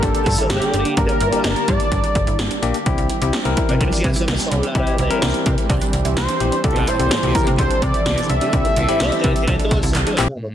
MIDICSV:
0, 0, Header, 1, 7, 480
1, 0, Start_track
1, 0, Tempo, 472441
1, 988, Time_signature, 4, 2, 24, 8
1, 10448, End_track
2, 0, Start_track
2, 0, Title_t, "Analog synth lead"
2, 0, Program_c, 0, 81
2, 30, Note_on_c, 0, 69, 102
2, 504, Note_off_c, 0, 69, 0
2, 510, Note_on_c, 0, 67, 90
2, 955, Note_off_c, 0, 67, 0
2, 991, Note_on_c, 0, 70, 104
2, 1436, Note_off_c, 0, 70, 0
2, 1469, Note_on_c, 0, 70, 92
2, 1710, Note_on_c, 0, 74, 105
2, 1725, Note_off_c, 0, 70, 0
2, 2669, Note_off_c, 0, 74, 0
2, 6269, Note_on_c, 0, 72, 92
2, 6715, Note_off_c, 0, 72, 0
2, 6748, Note_on_c, 0, 69, 97
2, 6989, Note_on_c, 0, 72, 102
2, 7004, Note_off_c, 0, 69, 0
2, 7462, Note_off_c, 0, 72, 0
2, 7468, Note_on_c, 0, 70, 90
2, 7576, Note_off_c, 0, 70, 0
2, 7709, Note_on_c, 0, 72, 106
2, 7949, Note_on_c, 0, 74, 110
2, 7965, Note_off_c, 0, 72, 0
2, 8421, Note_off_c, 0, 74, 0
2, 8427, Note_on_c, 0, 76, 127
2, 10067, Note_off_c, 0, 76, 0
2, 10448, End_track
3, 0, Start_track
3, 0, Title_t, "Tine electric piano"
3, 0, Program_c, 1, 4
3, 0, Note_on_c, 1, 58, 75
3, 0, Note_on_c, 1, 62, 67
3, 0, Note_on_c, 1, 67, 79
3, 215, Note_off_c, 1, 58, 0
3, 215, Note_off_c, 1, 62, 0
3, 215, Note_off_c, 1, 67, 0
3, 987, Note_on_c, 1, 58, 75
3, 987, Note_on_c, 1, 67, 81
3, 988, Note_on_c, 1, 62, 69
3, 1193, Note_off_c, 1, 58, 0
3, 1193, Note_off_c, 1, 62, 0
3, 1193, Note_off_c, 1, 67, 0
3, 1347, Note_on_c, 1, 62, 68
3, 1347, Note_on_c, 1, 67, 83
3, 1348, Note_on_c, 1, 58, 70
3, 1895, Note_off_c, 1, 62, 0
3, 1895, Note_off_c, 1, 67, 0
3, 1896, Note_off_c, 1, 58, 0
3, 2667, Note_on_c, 1, 67, 97
3, 2668, Note_on_c, 1, 58, 93
3, 2668, Note_on_c, 1, 62, 80
3, 2805, Note_off_c, 1, 58, 0
3, 2805, Note_off_c, 1, 62, 0
3, 2805, Note_off_c, 1, 67, 0
3, 2909, Note_on_c, 1, 60, 89
3, 2909, Note_on_c, 1, 64, 82
3, 2909, Note_on_c, 1, 67, 96
3, 3114, Note_off_c, 1, 60, 0
3, 3114, Note_off_c, 1, 64, 0
3, 3114, Note_off_c, 1, 67, 0
3, 3269, Note_on_c, 1, 60, 86
3, 3269, Note_on_c, 1, 64, 79
3, 3269, Note_on_c, 1, 67, 96
3, 3405, Note_off_c, 1, 60, 0
3, 3405, Note_off_c, 1, 64, 0
3, 3405, Note_off_c, 1, 67, 0
3, 3508, Note_on_c, 1, 64, 78
3, 3509, Note_on_c, 1, 60, 86
3, 3509, Note_on_c, 1, 70, 99
3, 4056, Note_off_c, 1, 60, 0
3, 4056, Note_off_c, 1, 64, 0
3, 4056, Note_off_c, 1, 70, 0
3, 4827, Note_on_c, 1, 60, 90
3, 4827, Note_on_c, 1, 64, 83
3, 4828, Note_on_c, 1, 67, 103
3, 5033, Note_off_c, 1, 60, 0
3, 5033, Note_off_c, 1, 64, 0
3, 5033, Note_off_c, 1, 67, 0
3, 5186, Note_on_c, 1, 64, 81
3, 5187, Note_on_c, 1, 60, 86
3, 5187, Note_on_c, 1, 70, 99
3, 5735, Note_off_c, 1, 60, 0
3, 5735, Note_off_c, 1, 64, 0
3, 5735, Note_off_c, 1, 70, 0
3, 6506, Note_on_c, 1, 64, 71
3, 6507, Note_on_c, 1, 60, 76
3, 6507, Note_on_c, 1, 67, 83
3, 6644, Note_off_c, 1, 60, 0
3, 6644, Note_off_c, 1, 64, 0
3, 6644, Note_off_c, 1, 67, 0
3, 6747, Note_on_c, 1, 60, 73
3, 6747, Note_on_c, 1, 64, 70
3, 6747, Note_on_c, 1, 67, 84
3, 6953, Note_off_c, 1, 60, 0
3, 6953, Note_off_c, 1, 64, 0
3, 6953, Note_off_c, 1, 67, 0
3, 7107, Note_on_c, 1, 64, 67
3, 7108, Note_on_c, 1, 60, 75
3, 7108, Note_on_c, 1, 67, 81
3, 7244, Note_off_c, 1, 64, 0
3, 7245, Note_off_c, 1, 60, 0
3, 7245, Note_off_c, 1, 67, 0
3, 7347, Note_on_c, 1, 60, 75
3, 7347, Note_on_c, 1, 64, 66
3, 7347, Note_on_c, 1, 67, 81
3, 7895, Note_off_c, 1, 67, 0
3, 7896, Note_off_c, 1, 60, 0
3, 7896, Note_off_c, 1, 64, 0
3, 8666, Note_on_c, 1, 60, 77
3, 8666, Note_on_c, 1, 64, 72
3, 8666, Note_on_c, 1, 67, 83
3, 8872, Note_off_c, 1, 60, 0
3, 8872, Note_off_c, 1, 64, 0
3, 8872, Note_off_c, 1, 67, 0
3, 9027, Note_on_c, 1, 60, 93
3, 9027, Note_on_c, 1, 64, 82
3, 9027, Note_on_c, 1, 67, 101
3, 9575, Note_off_c, 1, 64, 0
3, 9575, Note_off_c, 1, 67, 0
3, 9576, Note_off_c, 1, 60, 0
3, 10347, Note_on_c, 1, 60, 93
3, 10347, Note_on_c, 1, 64, 85
3, 10348, Note_on_c, 1, 67, 104
3, 10448, Note_off_c, 1, 60, 0
3, 10448, Note_off_c, 1, 64, 0
3, 10448, Note_off_c, 1, 67, 0
3, 10448, End_track
4, 0, Start_track
4, 0, Title_t, "Synth pluck"
4, 0, Program_c, 2, 84
4, 28, Note_on_c, 2, 62, 83
4, 91, Note_off_c, 2, 62, 0
4, 148, Note_on_c, 2, 62, 75
4, 273, Note_off_c, 2, 62, 0
4, 389, Note_on_c, 2, 64, 77
4, 513, Note_off_c, 2, 64, 0
4, 629, Note_on_c, 2, 62, 75
4, 754, Note_off_c, 2, 62, 0
4, 868, Note_on_c, 2, 62, 78
4, 931, Note_off_c, 2, 62, 0
4, 989, Note_on_c, 2, 62, 95
4, 1114, Note_off_c, 2, 62, 0
4, 1228, Note_on_c, 2, 64, 80
4, 1353, Note_off_c, 2, 64, 0
4, 1468, Note_on_c, 2, 62, 85
4, 1593, Note_off_c, 2, 62, 0
4, 1708, Note_on_c, 2, 64, 78
4, 1833, Note_off_c, 2, 64, 0
4, 1948, Note_on_c, 2, 62, 84
4, 2011, Note_off_c, 2, 62, 0
4, 2068, Note_on_c, 2, 62, 74
4, 2193, Note_off_c, 2, 62, 0
4, 2308, Note_on_c, 2, 64, 76
4, 2433, Note_off_c, 2, 64, 0
4, 2549, Note_on_c, 2, 62, 74
4, 2674, Note_off_c, 2, 62, 0
4, 2789, Note_on_c, 2, 62, 80
4, 2851, Note_off_c, 2, 62, 0
4, 2909, Note_on_c, 2, 62, 93
4, 3034, Note_off_c, 2, 62, 0
4, 3149, Note_on_c, 2, 64, 78
4, 3274, Note_off_c, 2, 64, 0
4, 3388, Note_on_c, 2, 62, 88
4, 3513, Note_off_c, 2, 62, 0
4, 3628, Note_on_c, 2, 64, 79
4, 3753, Note_off_c, 2, 64, 0
4, 3867, Note_on_c, 2, 62, 86
4, 3930, Note_off_c, 2, 62, 0
4, 3987, Note_on_c, 2, 62, 75
4, 4113, Note_off_c, 2, 62, 0
4, 4227, Note_on_c, 2, 64, 75
4, 4352, Note_off_c, 2, 64, 0
4, 4467, Note_on_c, 2, 62, 73
4, 4592, Note_off_c, 2, 62, 0
4, 4707, Note_on_c, 2, 62, 79
4, 4770, Note_off_c, 2, 62, 0
4, 4827, Note_on_c, 2, 62, 94
4, 4952, Note_off_c, 2, 62, 0
4, 5068, Note_on_c, 2, 64, 79
4, 5193, Note_off_c, 2, 64, 0
4, 5307, Note_on_c, 2, 62, 87
4, 5433, Note_off_c, 2, 62, 0
4, 5547, Note_on_c, 2, 64, 80
4, 5673, Note_off_c, 2, 64, 0
4, 5787, Note_on_c, 2, 62, 86
4, 5850, Note_off_c, 2, 62, 0
4, 5907, Note_on_c, 2, 62, 77
4, 6032, Note_off_c, 2, 62, 0
4, 6148, Note_on_c, 2, 64, 78
4, 6273, Note_off_c, 2, 64, 0
4, 6387, Note_on_c, 2, 62, 75
4, 6512, Note_off_c, 2, 62, 0
4, 6627, Note_on_c, 2, 62, 76
4, 6690, Note_off_c, 2, 62, 0
4, 6747, Note_on_c, 2, 62, 98
4, 6872, Note_off_c, 2, 62, 0
4, 6987, Note_on_c, 2, 64, 79
4, 7112, Note_off_c, 2, 64, 0
4, 7226, Note_on_c, 2, 62, 88
4, 7352, Note_off_c, 2, 62, 0
4, 7466, Note_on_c, 2, 64, 81
4, 7592, Note_off_c, 2, 64, 0
4, 7707, Note_on_c, 2, 62, 88
4, 7770, Note_off_c, 2, 62, 0
4, 7827, Note_on_c, 2, 62, 77
4, 7952, Note_off_c, 2, 62, 0
4, 8068, Note_on_c, 2, 64, 76
4, 8193, Note_off_c, 2, 64, 0
4, 8307, Note_on_c, 2, 62, 77
4, 8432, Note_off_c, 2, 62, 0
4, 8548, Note_on_c, 2, 62, 82
4, 8610, Note_off_c, 2, 62, 0
4, 8667, Note_on_c, 2, 62, 100
4, 8793, Note_off_c, 2, 62, 0
4, 8908, Note_on_c, 2, 64, 80
4, 9033, Note_off_c, 2, 64, 0
4, 9147, Note_on_c, 2, 62, 91
4, 9273, Note_off_c, 2, 62, 0
4, 9388, Note_on_c, 2, 64, 80
4, 9513, Note_off_c, 2, 64, 0
4, 9628, Note_on_c, 2, 62, 90
4, 9691, Note_off_c, 2, 62, 0
4, 9748, Note_on_c, 2, 62, 79
4, 9873, Note_off_c, 2, 62, 0
4, 9989, Note_on_c, 2, 64, 80
4, 10114, Note_off_c, 2, 64, 0
4, 10228, Note_on_c, 2, 62, 74
4, 10353, Note_off_c, 2, 62, 0
4, 10448, End_track
5, 0, Start_track
5, 0, Title_t, "Analog synth pad"
5, 0, Program_c, 3, 89
5, 0, Note_on_c, 3, 50, 81
5, 0, Note_on_c, 3, 55, 74
5, 0, Note_on_c, 3, 58, 74
5, 0, Note_on_c, 3, 67, 88
5, 968, Note_off_c, 3, 67, 0
5, 988, Note_on_c, 3, 81, 88
5, 2867, Note_off_c, 3, 50, 0
5, 2869, Note_off_c, 3, 58, 0
5, 2889, Note_off_c, 3, 81, 0
5, 2907, Note_on_c, 3, 52, 80
5, 2908, Note_on_c, 3, 60, 75
5, 2908, Note_on_c, 3, 67, 88
5, 6709, Note_off_c, 3, 67, 0
5, 6748, Note_on_c, 3, 69, 91
5, 10448, Note_off_c, 3, 52, 0
5, 10448, Note_off_c, 3, 55, 0
5, 10448, Note_off_c, 3, 60, 0
5, 10448, Note_off_c, 3, 69, 0
5, 10448, End_track
6, 0, Start_track
6, 0, Title_t, "FM bass"
6, 0, Program_c, 4, 39
6, 27, Note_on_c, 4, 31, 98
6, 130, Note_off_c, 4, 31, 0
6, 267, Note_on_c, 4, 43, 94
6, 370, Note_off_c, 4, 43, 0
6, 507, Note_on_c, 4, 31, 109
6, 610, Note_off_c, 4, 31, 0
6, 747, Note_on_c, 4, 31, 102
6, 850, Note_off_c, 4, 31, 0
6, 987, Note_on_c, 4, 31, 108
6, 1090, Note_off_c, 4, 31, 0
6, 1228, Note_on_c, 4, 31, 104
6, 1330, Note_off_c, 4, 31, 0
6, 1469, Note_on_c, 4, 31, 98
6, 1571, Note_off_c, 4, 31, 0
6, 1709, Note_on_c, 4, 43, 115
6, 1811, Note_off_c, 4, 43, 0
6, 1947, Note_on_c, 4, 31, 107
6, 2050, Note_off_c, 4, 31, 0
6, 2188, Note_on_c, 4, 31, 97
6, 2290, Note_off_c, 4, 31, 0
6, 2307, Note_on_c, 4, 31, 94
6, 2410, Note_off_c, 4, 31, 0
6, 2428, Note_on_c, 4, 31, 102
6, 2530, Note_off_c, 4, 31, 0
6, 2667, Note_on_c, 4, 34, 85
6, 2770, Note_off_c, 4, 34, 0
6, 2908, Note_on_c, 4, 36, 106
6, 3010, Note_off_c, 4, 36, 0
6, 3027, Note_on_c, 4, 36, 97
6, 3130, Note_off_c, 4, 36, 0
6, 3267, Note_on_c, 4, 36, 106
6, 3370, Note_off_c, 4, 36, 0
6, 3507, Note_on_c, 4, 36, 101
6, 3610, Note_off_c, 4, 36, 0
6, 3748, Note_on_c, 4, 48, 92
6, 3850, Note_off_c, 4, 48, 0
6, 3867, Note_on_c, 4, 36, 102
6, 3970, Note_off_c, 4, 36, 0
6, 4107, Note_on_c, 4, 48, 98
6, 4210, Note_off_c, 4, 48, 0
6, 4348, Note_on_c, 4, 36, 109
6, 4450, Note_off_c, 4, 36, 0
6, 4588, Note_on_c, 4, 36, 107
6, 4690, Note_off_c, 4, 36, 0
6, 4827, Note_on_c, 4, 36, 106
6, 4930, Note_off_c, 4, 36, 0
6, 5068, Note_on_c, 4, 36, 99
6, 5170, Note_off_c, 4, 36, 0
6, 5307, Note_on_c, 4, 36, 107
6, 5410, Note_off_c, 4, 36, 0
6, 5549, Note_on_c, 4, 48, 106
6, 5651, Note_off_c, 4, 48, 0
6, 5787, Note_on_c, 4, 36, 113
6, 5890, Note_off_c, 4, 36, 0
6, 6027, Note_on_c, 4, 36, 95
6, 6130, Note_off_c, 4, 36, 0
6, 6146, Note_on_c, 4, 36, 90
6, 6249, Note_off_c, 4, 36, 0
6, 6266, Note_on_c, 4, 36, 109
6, 6369, Note_off_c, 4, 36, 0
6, 6507, Note_on_c, 4, 34, 87
6, 6610, Note_off_c, 4, 34, 0
6, 6747, Note_on_c, 4, 36, 113
6, 6850, Note_off_c, 4, 36, 0
6, 6867, Note_on_c, 4, 36, 99
6, 6970, Note_off_c, 4, 36, 0
6, 7107, Note_on_c, 4, 36, 95
6, 7210, Note_off_c, 4, 36, 0
6, 7346, Note_on_c, 4, 36, 105
6, 7449, Note_off_c, 4, 36, 0
6, 7587, Note_on_c, 4, 48, 102
6, 7690, Note_off_c, 4, 48, 0
6, 7706, Note_on_c, 4, 36, 108
6, 7810, Note_off_c, 4, 36, 0
6, 7947, Note_on_c, 4, 48, 105
6, 8050, Note_off_c, 4, 48, 0
6, 8186, Note_on_c, 4, 36, 104
6, 8289, Note_off_c, 4, 36, 0
6, 8427, Note_on_c, 4, 36, 100
6, 8530, Note_off_c, 4, 36, 0
6, 8667, Note_on_c, 4, 36, 106
6, 8770, Note_off_c, 4, 36, 0
6, 8906, Note_on_c, 4, 36, 106
6, 9010, Note_off_c, 4, 36, 0
6, 9147, Note_on_c, 4, 36, 97
6, 9250, Note_off_c, 4, 36, 0
6, 9389, Note_on_c, 4, 48, 101
6, 9491, Note_off_c, 4, 48, 0
6, 9627, Note_on_c, 4, 36, 113
6, 9730, Note_off_c, 4, 36, 0
6, 9868, Note_on_c, 4, 36, 94
6, 9970, Note_off_c, 4, 36, 0
6, 9988, Note_on_c, 4, 36, 97
6, 10091, Note_off_c, 4, 36, 0
6, 10108, Note_on_c, 4, 36, 101
6, 10211, Note_off_c, 4, 36, 0
6, 10350, Note_on_c, 4, 34, 91
6, 10448, Note_off_c, 4, 34, 0
6, 10448, End_track
7, 0, Start_track
7, 0, Title_t, "Drums"
7, 26, Note_on_c, 9, 36, 88
7, 27, Note_on_c, 9, 42, 84
7, 128, Note_off_c, 9, 36, 0
7, 129, Note_off_c, 9, 42, 0
7, 148, Note_on_c, 9, 42, 58
7, 250, Note_off_c, 9, 42, 0
7, 266, Note_on_c, 9, 42, 68
7, 267, Note_on_c, 9, 36, 90
7, 368, Note_off_c, 9, 42, 0
7, 369, Note_off_c, 9, 36, 0
7, 387, Note_on_c, 9, 42, 51
7, 489, Note_off_c, 9, 42, 0
7, 506, Note_on_c, 9, 38, 98
7, 507, Note_on_c, 9, 42, 69
7, 608, Note_off_c, 9, 38, 0
7, 609, Note_off_c, 9, 42, 0
7, 627, Note_on_c, 9, 42, 59
7, 729, Note_off_c, 9, 42, 0
7, 748, Note_on_c, 9, 42, 62
7, 849, Note_off_c, 9, 42, 0
7, 866, Note_on_c, 9, 42, 45
7, 968, Note_off_c, 9, 42, 0
7, 986, Note_on_c, 9, 42, 70
7, 987, Note_on_c, 9, 36, 103
7, 1088, Note_off_c, 9, 42, 0
7, 1089, Note_off_c, 9, 36, 0
7, 1107, Note_on_c, 9, 42, 54
7, 1208, Note_off_c, 9, 42, 0
7, 1224, Note_on_c, 9, 42, 75
7, 1326, Note_off_c, 9, 42, 0
7, 1346, Note_on_c, 9, 42, 62
7, 1448, Note_off_c, 9, 42, 0
7, 1463, Note_on_c, 9, 38, 115
7, 1466, Note_on_c, 9, 42, 78
7, 1565, Note_off_c, 9, 38, 0
7, 1567, Note_off_c, 9, 42, 0
7, 1587, Note_on_c, 9, 42, 49
7, 1689, Note_off_c, 9, 42, 0
7, 1707, Note_on_c, 9, 42, 71
7, 1710, Note_on_c, 9, 36, 91
7, 1808, Note_off_c, 9, 42, 0
7, 1811, Note_off_c, 9, 36, 0
7, 1828, Note_on_c, 9, 42, 55
7, 1929, Note_off_c, 9, 42, 0
7, 1947, Note_on_c, 9, 36, 91
7, 1948, Note_on_c, 9, 42, 83
7, 2049, Note_off_c, 9, 36, 0
7, 2049, Note_off_c, 9, 42, 0
7, 2069, Note_on_c, 9, 42, 60
7, 2171, Note_off_c, 9, 42, 0
7, 2187, Note_on_c, 9, 42, 68
7, 2188, Note_on_c, 9, 36, 93
7, 2289, Note_off_c, 9, 36, 0
7, 2289, Note_off_c, 9, 42, 0
7, 2309, Note_on_c, 9, 42, 49
7, 2410, Note_off_c, 9, 42, 0
7, 2428, Note_on_c, 9, 38, 102
7, 2428, Note_on_c, 9, 42, 68
7, 2529, Note_off_c, 9, 38, 0
7, 2530, Note_off_c, 9, 42, 0
7, 2548, Note_on_c, 9, 42, 59
7, 2650, Note_off_c, 9, 42, 0
7, 2669, Note_on_c, 9, 42, 62
7, 2771, Note_off_c, 9, 42, 0
7, 2787, Note_on_c, 9, 42, 46
7, 2889, Note_off_c, 9, 42, 0
7, 2907, Note_on_c, 9, 42, 72
7, 2908, Note_on_c, 9, 36, 106
7, 3009, Note_off_c, 9, 42, 0
7, 3010, Note_off_c, 9, 36, 0
7, 3028, Note_on_c, 9, 42, 56
7, 3129, Note_off_c, 9, 42, 0
7, 3144, Note_on_c, 9, 42, 75
7, 3246, Note_off_c, 9, 42, 0
7, 3268, Note_on_c, 9, 42, 61
7, 3369, Note_off_c, 9, 42, 0
7, 3384, Note_on_c, 9, 38, 115
7, 3387, Note_on_c, 9, 42, 78
7, 3486, Note_off_c, 9, 38, 0
7, 3488, Note_off_c, 9, 42, 0
7, 3507, Note_on_c, 9, 42, 52
7, 3609, Note_off_c, 9, 42, 0
7, 3627, Note_on_c, 9, 42, 71
7, 3629, Note_on_c, 9, 36, 86
7, 3729, Note_off_c, 9, 42, 0
7, 3731, Note_off_c, 9, 36, 0
7, 3748, Note_on_c, 9, 42, 54
7, 3850, Note_off_c, 9, 42, 0
7, 3867, Note_on_c, 9, 36, 89
7, 3868, Note_on_c, 9, 42, 81
7, 3968, Note_off_c, 9, 36, 0
7, 3969, Note_off_c, 9, 42, 0
7, 3989, Note_on_c, 9, 42, 59
7, 4090, Note_off_c, 9, 42, 0
7, 4106, Note_on_c, 9, 42, 66
7, 4107, Note_on_c, 9, 36, 90
7, 4208, Note_off_c, 9, 42, 0
7, 4209, Note_off_c, 9, 36, 0
7, 4228, Note_on_c, 9, 42, 50
7, 4329, Note_off_c, 9, 42, 0
7, 4347, Note_on_c, 9, 38, 98
7, 4348, Note_on_c, 9, 42, 65
7, 4449, Note_off_c, 9, 38, 0
7, 4450, Note_off_c, 9, 42, 0
7, 4468, Note_on_c, 9, 42, 60
7, 4569, Note_off_c, 9, 42, 0
7, 4587, Note_on_c, 9, 42, 61
7, 4689, Note_off_c, 9, 42, 0
7, 4707, Note_on_c, 9, 42, 46
7, 4808, Note_off_c, 9, 42, 0
7, 4826, Note_on_c, 9, 42, 73
7, 4827, Note_on_c, 9, 36, 106
7, 4928, Note_off_c, 9, 42, 0
7, 4929, Note_off_c, 9, 36, 0
7, 4947, Note_on_c, 9, 42, 57
7, 5049, Note_off_c, 9, 42, 0
7, 5064, Note_on_c, 9, 42, 75
7, 5165, Note_off_c, 9, 42, 0
7, 5187, Note_on_c, 9, 42, 62
7, 5289, Note_off_c, 9, 42, 0
7, 5304, Note_on_c, 9, 38, 117
7, 5307, Note_on_c, 9, 42, 78
7, 5406, Note_off_c, 9, 38, 0
7, 5408, Note_off_c, 9, 42, 0
7, 5427, Note_on_c, 9, 42, 52
7, 5529, Note_off_c, 9, 42, 0
7, 5547, Note_on_c, 9, 42, 73
7, 5549, Note_on_c, 9, 36, 87
7, 5648, Note_off_c, 9, 42, 0
7, 5651, Note_off_c, 9, 36, 0
7, 5668, Note_on_c, 9, 42, 55
7, 5770, Note_off_c, 9, 42, 0
7, 5786, Note_on_c, 9, 36, 93
7, 5788, Note_on_c, 9, 42, 83
7, 5888, Note_off_c, 9, 36, 0
7, 5890, Note_off_c, 9, 42, 0
7, 5908, Note_on_c, 9, 42, 60
7, 6010, Note_off_c, 9, 42, 0
7, 6026, Note_on_c, 9, 42, 68
7, 6128, Note_off_c, 9, 42, 0
7, 6147, Note_on_c, 9, 42, 52
7, 6249, Note_off_c, 9, 42, 0
7, 6266, Note_on_c, 9, 38, 105
7, 6267, Note_on_c, 9, 42, 71
7, 6368, Note_off_c, 9, 38, 0
7, 6368, Note_off_c, 9, 42, 0
7, 6386, Note_on_c, 9, 42, 61
7, 6488, Note_off_c, 9, 42, 0
7, 6507, Note_on_c, 9, 42, 59
7, 6608, Note_off_c, 9, 42, 0
7, 6627, Note_on_c, 9, 42, 46
7, 6728, Note_off_c, 9, 42, 0
7, 6746, Note_on_c, 9, 42, 74
7, 6747, Note_on_c, 9, 36, 104
7, 6847, Note_off_c, 9, 42, 0
7, 6849, Note_off_c, 9, 36, 0
7, 6867, Note_on_c, 9, 42, 55
7, 6969, Note_off_c, 9, 42, 0
7, 6985, Note_on_c, 9, 42, 79
7, 7086, Note_off_c, 9, 42, 0
7, 7107, Note_on_c, 9, 42, 61
7, 7209, Note_off_c, 9, 42, 0
7, 7224, Note_on_c, 9, 38, 118
7, 7226, Note_on_c, 9, 42, 76
7, 7325, Note_off_c, 9, 38, 0
7, 7328, Note_off_c, 9, 42, 0
7, 7347, Note_on_c, 9, 42, 51
7, 7449, Note_off_c, 9, 42, 0
7, 7467, Note_on_c, 9, 42, 73
7, 7469, Note_on_c, 9, 36, 88
7, 7569, Note_off_c, 9, 42, 0
7, 7571, Note_off_c, 9, 36, 0
7, 7588, Note_on_c, 9, 42, 54
7, 7690, Note_off_c, 9, 42, 0
7, 7706, Note_on_c, 9, 36, 91
7, 7708, Note_on_c, 9, 42, 87
7, 7808, Note_off_c, 9, 36, 0
7, 7810, Note_off_c, 9, 42, 0
7, 7829, Note_on_c, 9, 42, 61
7, 7930, Note_off_c, 9, 42, 0
7, 7947, Note_on_c, 9, 36, 90
7, 7947, Note_on_c, 9, 42, 68
7, 8048, Note_off_c, 9, 42, 0
7, 8049, Note_off_c, 9, 36, 0
7, 8068, Note_on_c, 9, 42, 51
7, 8170, Note_off_c, 9, 42, 0
7, 8188, Note_on_c, 9, 38, 104
7, 8188, Note_on_c, 9, 42, 66
7, 8289, Note_off_c, 9, 38, 0
7, 8290, Note_off_c, 9, 42, 0
7, 8308, Note_on_c, 9, 42, 62
7, 8410, Note_off_c, 9, 42, 0
7, 8428, Note_on_c, 9, 42, 61
7, 8530, Note_off_c, 9, 42, 0
7, 8548, Note_on_c, 9, 42, 47
7, 8649, Note_off_c, 9, 42, 0
7, 8667, Note_on_c, 9, 36, 108
7, 8667, Note_on_c, 9, 42, 73
7, 8769, Note_off_c, 9, 36, 0
7, 8769, Note_off_c, 9, 42, 0
7, 8788, Note_on_c, 9, 42, 55
7, 8889, Note_off_c, 9, 42, 0
7, 8905, Note_on_c, 9, 42, 78
7, 9006, Note_off_c, 9, 42, 0
7, 9028, Note_on_c, 9, 42, 62
7, 9129, Note_off_c, 9, 42, 0
7, 9144, Note_on_c, 9, 38, 117
7, 9146, Note_on_c, 9, 42, 75
7, 9245, Note_off_c, 9, 38, 0
7, 9248, Note_off_c, 9, 42, 0
7, 9267, Note_on_c, 9, 42, 51
7, 9369, Note_off_c, 9, 42, 0
7, 9386, Note_on_c, 9, 42, 70
7, 9389, Note_on_c, 9, 36, 89
7, 9488, Note_off_c, 9, 42, 0
7, 9491, Note_off_c, 9, 36, 0
7, 9508, Note_on_c, 9, 42, 55
7, 9610, Note_off_c, 9, 42, 0
7, 9627, Note_on_c, 9, 36, 91
7, 9627, Note_on_c, 9, 42, 85
7, 9729, Note_off_c, 9, 36, 0
7, 9729, Note_off_c, 9, 42, 0
7, 9749, Note_on_c, 9, 42, 59
7, 9850, Note_off_c, 9, 42, 0
7, 9866, Note_on_c, 9, 42, 70
7, 9867, Note_on_c, 9, 36, 95
7, 9968, Note_off_c, 9, 42, 0
7, 9969, Note_off_c, 9, 36, 0
7, 9987, Note_on_c, 9, 42, 50
7, 10089, Note_off_c, 9, 42, 0
7, 10107, Note_on_c, 9, 39, 54
7, 10108, Note_on_c, 9, 42, 70
7, 10209, Note_off_c, 9, 39, 0
7, 10209, Note_off_c, 9, 42, 0
7, 10228, Note_on_c, 9, 42, 59
7, 10329, Note_off_c, 9, 42, 0
7, 10347, Note_on_c, 9, 39, 92
7, 10348, Note_on_c, 9, 42, 62
7, 10448, Note_off_c, 9, 39, 0
7, 10448, Note_off_c, 9, 42, 0
7, 10448, End_track
0, 0, End_of_file